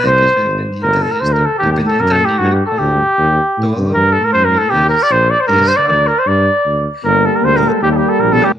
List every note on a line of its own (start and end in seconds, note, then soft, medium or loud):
0.04 0.26 C2 loud
0.04 0.60 C5 loud
0.43 0.65 G#1 medium
0.83 1.04 G1 medium
0.83 1.03 A#4 loud
1.02 1.12 A4 medium
1.11 1.21 A#4 medium
1.20 1.44 D2 medium
1.20 1.34 C5 medium
1.32 1.47 A#4 medium
1.45 1.58 A4 medium
1.58 1.83 D#2 medium
1.58 1.71 G4 medium
1.72 1.78 G4 medium
1.87 2.01 A4 medium
2.00 2.22 F#2 medium
2.00 2.13 A#4 medium
2.12 2.26 A4 loud
2.25 2.40 G4 medium
2.38 2.61 G2 loud
2.38 2.54 F#4 medium
2.53 2.65 G4 medium
2.66 2.80 A4 medium
2.78 3.00 D2 medium
2.78 3.75 G4 loud
3.18 3.39 D#2 medium
3.58 3.74 A2 medium
3.77 3.93 G2 medium
3.94 4.17 G2 medium
3.94 4.14 A#4 loud
4.12 4.26 A4 medium
4.24 4.32 A#4 medium
4.33 4.55 F#2 medium
4.33 4.46 C5 loud
4.44 4.59 A#4 loud
4.58 4.71 A4 medium
4.70 4.94 D#2 medium
4.70 4.84 G4 loud
4.89 5.04 A#4 medium
5.03 5.13 D5 loud
5.11 5.32 A#1 medium
5.11 5.31 C5 loud
5.30 5.42 D5 loud
5.40 5.46 C5 medium
5.47 5.71 G2 medium
5.47 5.69 A#4 loud
5.68 5.78 C5 loud
5.76 5.87 D5 medium
5.87 6.10 D2 medium
5.87 6.08 D5 loud
6.07 6.20 A#4 medium
6.19 6.28 C5 medium
6.27 6.48 G2 medium
6.27 6.85 D5 loud
6.66 6.87 D2 medium
7.04 7.26 G1 medium
7.04 7.78 G3 medium
7.04 7.78 A#3 medium
7.04 7.27 A#4 loud
7.25 7.37 A4 medium
7.35 7.46 A#4 medium
7.43 7.64 D2 medium
7.43 7.58 C5 loud
7.56 7.69 A#4 medium
7.68 7.81 A4 medium
7.82 8.03 D#2 medium
7.82 8.52 G3 medium
7.82 8.52 A#3 medium
7.82 7.91 G4 loud
7.91 7.98 A4 medium
7.96 8.10 G4 medium
8.09 8.22 A4 medium
8.20 8.42 A#1 medium
8.20 8.34 A#4 medium
8.32 8.46 A4 loud
8.44 8.52 G4 medium